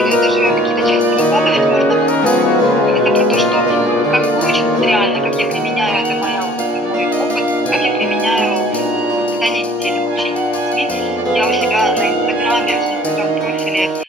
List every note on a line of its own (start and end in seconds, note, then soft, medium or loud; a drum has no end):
0.00 0.11 B2 medium
0.00 0.12 G#3 medium
0.00 0.10 B4 loud
0.00 0.11 D#5 medium
0.09 0.44 A#2 medium
0.09 0.49 A#2 medium
0.09 0.44 A#3 medium
0.09 1.38 A#3 medium
0.09 0.45 D#4 medium
0.09 0.29 A#4 loud
0.09 0.49 D#5 medium
0.09 tambourine medium
0.30 0.50 F#4 medium
0.45 0.80 D#3 medium
0.45 0.83 D#3 medium
0.45 0.79 A#3 medium
0.45 0.81 D#4 medium
0.45 1.01 F4 medium
0.45 0.85 C#5 medium
0.81 1.15 A#2 medium
0.81 1.18 A#2 medium
0.81 1.15 A#3 medium
0.81 1.17 D4 medium
0.81 1.01 D5 medium
1.01 1.21 D5 medium
1.01 tambourine soft
1.16 1.51 D#3 medium
1.16 1.54 D#3 loud
1.16 1.52 A#3 medium
1.16 1.69 D#4 loud
1.16 2.22 F#4 medium
1.16 1.36 D#5 medium
1.16 tambourine medium
1.37 1.54 C#5 medium
1.55 1.87 C#3 medium
1.55 1.90 C#3 medium
1.55 1.74 A#3 medium
1.55 1.90 D#5 medium
1.72 2.27 C#4 medium
1.72 1.92 F#4 loud
1.90 2.23 D#3 medium
1.90 2.26 D#3 medium
1.90 2.10 G#4 loud
1.90 2.29 D#5 medium
2.08 2.27 A#4 loud
2.08 tambourine medium
2.22 2.58 F3 medium
2.22 2.57 G#3 medium
2.22 2.59 B3 medium
2.22 2.64 B3 medium
2.22 2.60 F4 medium
2.22 2.43 G#4 loud
2.26 2.64 F3 medium
2.26 2.64 C#5 medium
2.26 tambourine medium
2.44 2.61 F#4 loud
2.58 2.97 C#3 medium
2.58 2.94 C#3 medium
2.58 3.29 G#3 medium
2.58 2.82 A#3 medium
2.58 3.30 B3 medium
2.58 3.30 F4 medium
2.58 3.14 F4 loud
2.62 2.97 B4 medium
2.81 2.98 G#3 medium
2.97 3.29 B2 medium
2.97 3.35 B2 medium
2.97 3.36 G#3 medium
2.97 3.36 B4 medium
3.16 tambourine medium
3.30 3.65 A#2 medium
3.30 3.69 A#2 medium
3.30 3.66 A#3 medium
3.30 3.67 D#4 medium
3.30 3.88 F4 loud
3.30 3.50 D#5 medium
3.30 tambourine medium
3.35 3.72 A#3 medium
3.51 3.71 D#5 medium
3.67 4.02 A#2 medium
3.67 4.05 A#2 medium
3.67 4.38 A#3 medium
3.67 4.39 D4 medium
3.67 4.07 D4 medium
3.67 4.05 D5 medium
3.87 3.98 G#4 loud
3.97 4.04 F#4 medium
4.05 4.38 D3 medium
4.05 4.41 D3 medium
4.05 4.42 A#3 medium
4.05 4.32 F4 loud
4.05 4.44 D5 medium
4.24 tambourine medium
4.33 4.40 F4 medium
4.39 4.75 D#3 medium
4.39 4.78 D#3 medium
4.39 4.75 A#3 medium
4.39 4.76 D#4 medium
4.39 4.79 F4 loud
4.39 5.33 C#5 medium
4.39 tambourine medium
4.43 5.32 A#3 medium
4.76 5.11 B2 medium
4.76 5.14 B2 medium
4.76 5.13 A#3 medium
4.76 5.48 D#4 medium
4.76 5.33 D#4 medium
5.14 5.47 C#3 medium
5.14 5.51 C#3 medium
5.33 tambourine medium
5.51 6.55 D#3 soft
5.51 6.41 D#3 medium
5.51 5.85 A#3 medium
5.51 5.85 A#4 medium
5.51 5.80 F#5 medium
5.51 tambourine medium
5.79 5.88 G#5 medium
5.86 6.13 A#3 soft
5.86 6.61 A#3 medium
5.86 6.13 D#4 soft
5.86 6.57 A#4 medium
5.86 6.04 A#5 medium
6.04 6.23 F#5 medium
6.04 tambourine soft
6.22 6.48 A#3 soft
6.22 6.49 D#4 medium
6.22 6.39 G#5 medium
6.22 tambourine soft
6.40 6.47 F#5 medium
6.40 tambourine soft
6.58 7.67 A#2 medium
6.58 7.62 A#2 medium
6.58 6.93 D4 medium
6.58 6.93 A#4 medium
6.58 6.66 F5 medium
6.58 tambourine medium
6.85 6.95 D5 medium
6.93 7.20 A#3 medium
6.93 7.29 D4 medium
6.93 7.20 D4 medium
6.93 7.29 A#4 medium
6.93 7.13 F5 medium
7.12 7.32 D#5 medium
7.12 tambourine medium
7.30 7.56 A#3 soft
7.30 7.67 D4 medium
7.30 7.56 D4 medium
7.30 7.67 A#4 medium
7.30 7.65 F5 medium
7.30 tambourine medium
7.48 tambourine soft
7.65 8.69 B2 medium
7.65 8.73 B2 medium
7.65 8.01 D#4 medium
7.65 8.01 G#4 medium
7.65 7.86 G#5 medium
7.65 tambourine medium
7.84 8.00 F#5 medium
8.01 8.27 G#3 medium
8.01 8.75 D#4 medium
8.01 8.28 D#4 medium
8.01 8.40 G#4 medium
8.01 8.36 G#5 medium
8.20 tambourine soft
8.37 8.63 G#3 soft
8.37 8.64 D#4 medium
8.37 8.76 F#4 medium
8.37 8.67 F#5 medium
8.37 tambourine medium
8.56 tambourine soft
8.66 8.73 G#5 medium
8.73 10.85 A#2 soft
8.73 10.86 A#2 medium
8.73 9.64 D4 medium
8.73 9.64 F4 medium
8.73 9.44 A#5 medium
8.73 tambourine medium
9.10 9.36 D4 soft
9.10 9.36 F4 soft
9.28 tambourine soft
9.46 9.72 D4 soft
9.46 9.72 F4 soft
9.46 tambourine soft
9.64 tambourine soft
9.82 10.16 D4 medium
9.82 10.16 F4 medium
9.82 10.07 F5 medium
9.82 tambourine medium
10.09 10.19 G#5 medium
10.18 10.91 D4 medium
10.18 10.44 D4 soft
10.18 10.44 F4 medium
10.18 10.91 F4 medium
10.18 10.36 A#5 medium
10.36 10.54 F#5 medium
10.36 tambourine soft
10.53 10.79 D4 soft
10.53 10.79 F4 soft
10.53 10.73 G#5 medium
10.53 tambourine soft
10.71 10.91 F#5 medium
10.71 tambourine soft
10.89 11.92 F2 medium
10.89 11.94 F2 medium
10.89 11.25 B3 medium
10.89 11.24 G#4 medium
10.89 11.17 F5 medium
10.89 tambourine medium
11.18 11.21 D5 medium
11.25 11.60 B3 medium
11.25 11.51 B3 medium
11.25 11.60 G#4 medium
11.25 11.51 G#4 medium
11.25 11.43 F5 medium
11.43 11.62 F#5 medium
11.43 tambourine soft
11.60 11.69 B3 medium
11.60 11.87 B3 medium
11.60 11.96 G#4 medium
11.60 11.87 G#4 medium
11.60 11.78 F5 medium
11.60 tambourine soft
11.79 11.99 D4 medium
11.79 11.96 F#5 medium
11.79 tambourine soft
11.96 12.75 A#2 medium
11.96 12.72 A#2 medium
11.96 12.29 D#4 soft
11.96 12.35 D#4 medium
11.96 12.35 G#4 medium
11.96 12.29 G#4 medium
11.96 12.23 F5 medium
11.96 tambourine medium
12.24 12.32 F#5 medium
12.32 13.05 D4 medium
12.32 13.05 F4 medium
12.32 12.52 G#5 medium
12.50 12.68 F5 medium
12.50 tambourine soft
12.68 12.95 D4 soft
12.68 12.95 A#4 soft
12.68 12.97 F#5 medium
12.68 tambourine medium
12.86 tambourine soft
12.95 13.04 F5 medium
13.04 13.91 D#3 soft
13.04 13.91 D#3 medium
13.04 13.94 D#4 medium
13.04 13.94 F#4 medium
13.04 13.76 D#5 medium
13.04 tambourine medium
13.41 13.67 D#4 soft
13.41 13.67 A#4 soft
13.58 tambourine soft
13.77 14.03 D#4 soft
13.77 14.03 A#4 soft
13.77 tambourine soft
13.95 tambourine soft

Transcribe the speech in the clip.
даже какие-то части выкладывать, можно посмотреть. Ну, э, это про то, что как коучинг, вот реально, как я применяю, это моя, вот, мой опыт, как я применяю в воспитании детей, там, в общении с детьми. Я у себя на Инстаграме, в Инстаграм-профиле, э,